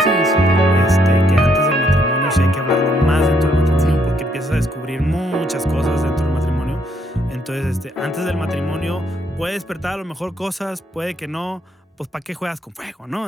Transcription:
X:1
M:4/4
L:1/16
Q:"Swing 16ths" 1/4=91
K:Gblyd
V:1 name="Pedal steel guitar"
d8 e2 d4 z2 | z16 | z16 | z16 |
z16 |]
V:2 name="Grand piano"
[=A,_FG_Ad]3 [=A,FG_Ad]12- [=A,FG_Ad] | [B,EFGd]3 [B,EFGd]12- [B,EFGd] | [B,EFGd]3 [B,EFGd]8- [B,EFGd]3 z2 | [=A,_FG_Ad]3 [=A,FG_Ad]12- [=A,FG_Ad] |
[=A,_FG_Ad]3 [=A,FG_Ad]12- [=A,FG_Ad] |]
V:3 name="Fretless electric bass" clef=bass
z2 G,,3 G,,3 G,,, z2 G,,, z2 G,, z | z2 E,,3 E,,3 B,,, z2 B,,, z2 E,, z | z2 E,,3 E,,3 B,,, z2 B,,, z2 G,, z | z2 G,,3 G,,3 G,,, z2 G,,, z2 G,, z |
z2 G,,3 G,,3 G,,, z2 G,,, z2 G,, z |]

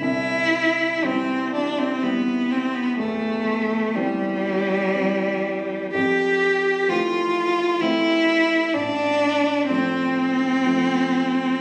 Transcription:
X:1
M:3/4
L:1/16
Q:1/4=62
K:C
V:1 name="Cello"
E4 C2 D C B,2 C B, | A,4 G,8 | G4 F4 E4 | D4 C8 |]
V:2 name="Grand piano" clef=bass
C,,4 [E,G,C]4 [E,G,C]4 | E,,4 [E,G,C]4 [E,G,C]4 | F,,4 [E,A,C]4 [E,A,C]4 | A,,,4 [F,A,C]4 [F,A,C]4 |]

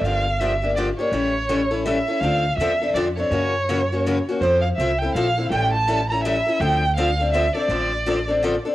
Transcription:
X:1
M:3/4
L:1/16
Q:"Swing" 1/4=164
K:Dm
V:1 name="Violin"
f4 e4 d2 ^c2- | ^c8 e4 | f4 e4 d2 ^c2- | ^c8- c2 z2 |
c2 f2 e2 g2 f4 | g2 a4 b2 e4 | g4 f4 e2 d2- | d8- d2 z2 |]
V:2 name="Steel-string acoustic guitar"
[D,F,B,DG]2 z2 [D,F,B,DG] z [B,DG]2 [D,F,B,DG] z [B,DG]2 | [E,G,^CEA]2 z2 [E,G,CEA] z [CEA]2 [E,G,CEA] z [CEA]2 | [D,F,CDA]2 z2 [D,F,CDA] z [CDA]2 [D,F,CDA] z [CDA]2 | [^C,E,^A,^C^F]2 z2 [C,E,A,CF] z [A,CF]2 [C,E,A,CF] z [A,CF]2 |
[F,CEA]2 z2 [F,CEA] z [CEA]2 [F,CEA] z [CEA]2 | [E,G,^CEA]2 z2 [E,G,CEA] z [CEA]2 [E,G,CEA] z [CEA]2 | [D,F,CDA]2 z2 [D,F,CDA] z [CDA]2 [D,F,CDA] z [CDA]2 | [D,F,CDA]2 z2 [D,F,CDA] z [CDA]2 [D,F,CDA] z [CDA]2 |]
V:3 name="Upright bass" clef=bass
G,,,12 | A,,,12 | D,,4 E,,4 F,,4 | ^F,,12 |
F,,4 C,,4 B,,,4 | A,,,12 | D,,12 | A,,,12 |]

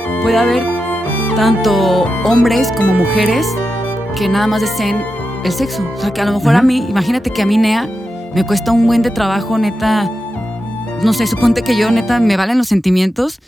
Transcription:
X:1
M:4/4
L:1/16
Q:1/4=117
K:F
V:1 name="Violin"
c'2 c'2 d'2 c'2 d'2 a2 a4 | c'2 e'2 f'2 e'2 d'2 c'2 b2 d'2 | c'12- c'2 z2 | f2 g2 a2 b2 c'2 a2 g2 f2 |
f6 g2 a8 | f2 a2 b2 c'2 d'2 b2 g2 f2 |]
V:2 name="Grand piano"
F,, F, A F f a f F D,, A, A F f a f A | C,, A, A E e a e A B,,, B, G B d g d B | C,, A, c A f c' f A C,, G, c G e c' e G | F,,4 [A,Fc]4 [A,Fc]4 [A,Fc]4 |
D,,4 [A,Fd]4 [A,Fd]4 [A,Fd]4 | B,,,4 [B,Fd]4 [B,Fd]4 [B,Fd]4 |]
V:3 name="Cello"
A4 F4 G4 A2 F2 | E4 A8 G4 | A4 B2 A2 G2 F2 E2 G2 | F,2 G,2 A,2 B,2 C2 A,2 G,2 F,2 |
F,6 G,2 A,8 | F,2 A,2 B,2 C2 D2 B,2 G,2 F,2 |]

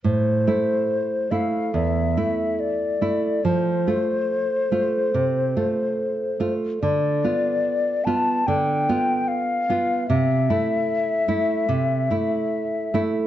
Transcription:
X:1
M:4/4
L:1/8
Q:1/4=72
K:Am
V:1 name="Flute"
c3 f e2 d2 | c6- c z | d3 a g2 f2 | e6- e z |]
V:2 name="Nylon-string guitar"
A,, [A,E]2 [A,E] E,, [A,E]2 [A,E] | F, [A,F]2 [A,F] C, [A,F]2 [A,F] | D, [B,F]2 [B,F] D, [B,F]2 [B,F] | C, [A,E]2 [A,E] C, [A,E]2 [A,E] |]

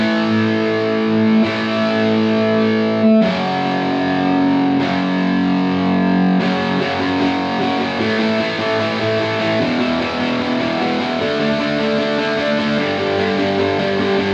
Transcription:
X:1
M:4/4
L:1/8
Q:1/4=151
K:A
V:1 name="Distorted electric guitar" clef=bass
[A,,E,A,]6- [A,,E,A,] [A,,E,A,]- | [A,,E,A,]6- [A,,E,A,] z | [F,,C,F,]8 | [F,,C,F,]8 |
[F,,C,F,]2 [F,,C,F,] [F,,C,F,] [F,,C,F,]2 [F,,C,F,] [F,,C,F,] | [A,,E,A,] [A,,E,A,] [A,,E,A,] [A,,E,A,] [A,,E,A,] [A,,E,A,] [A,,E,A,] [A,,E,A,] | [E,,B,,E,] [E,,B,,E,] [E,,B,,E,] [E,,B,,E,] [E,,B,,E,] [E,,B,,E,] [E,,B,,E,] [E,,B,,E,] | [D,A,D] [D,A,D] [D,A,D] [D,A,D] [D,A,D] [D,A,D] [D,A,D] [D,A,D] |
[=G,,D,=G,] [G,,D,G,] [G,,D,G,] [G,,D,G,] [G,,D,G,] [G,,D,G,] [G,,D,G,] [G,,D,G,] |]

